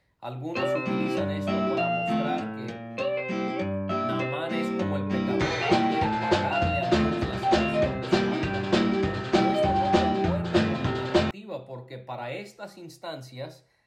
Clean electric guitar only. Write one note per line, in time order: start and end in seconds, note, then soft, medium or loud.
0.55 0.75 D5 loud
0.75 1.17 C5 medium
1.17 1.47 D5 medium
1.48 1.77 E5 medium
1.78 2.66 F5 medium
2.98 3.17 D5 loud
3.17 3.59 C5 medium
3.59 3.88 D5 medium
3.89 4.19 E5 medium
4.20 5.08 C5 medium
5.61 5.70 A#4 medium
5.61 5.71 G5 medium
5.71 5.89 A#4 medium
5.71 5.90 G5 medium
5.91 6.01 A#4 medium
5.91 6.02 G5 medium
6.01 6.20 C5 medium
6.01 6.20 A5 medium
6.21 6.31 C5 medium
6.21 6.31 A5 medium
6.32 6.50 C5 medium
6.32 6.51 A5 medium
6.51 7.10 F5 loud
7.43 7.53 G5 medium
7.53 7.72 F5 medium
7.74 7.84 D#5 medium
7.84 8.03 C5 medium
8.03 8.13 A#4 medium
8.13 8.32 G4 medium
8.32 8.42 D#4 medium
8.43 9.02 G4 loud
9.35 9.53 G5 loud
9.54 9.64 D#5 loud
9.65 9.82 G5 medium
9.83 9.93 G5 medium
9.95 10.24 G5 loud